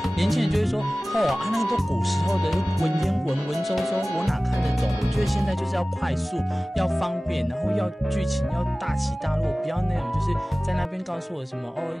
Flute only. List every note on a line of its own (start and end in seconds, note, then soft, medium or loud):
0.00 0.30 A#5 medium
0.81 1.04 B5 medium
1.05 1.32 D#6 medium
1.31 1.58 C#6 medium
1.57 1.83 B5 loud
1.82 2.80 A#5 loud
2.80 3.26 F#5 medium
3.53 4.04 E5 medium
4.03 4.28 G#5 loud
4.29 4.99 F#5 medium
5.27 5.53 G#5 medium
5.52 6.00 A#5 medium
6.01 6.07 G#5 medium
6.25 6.76 F#5 medium
6.74 7.23 E5 medium
7.24 7.48 D#5 medium
7.50 7.86 D#5 medium
7.99 8.51 C#5 medium
8.49 8.76 A#5 medium
8.75 9.27 G#5 medium
9.25 9.76 D#5 medium
9.75 10.01 F#5 medium
9.99 10.48 B5 medium
10.49 10.85 A#5 medium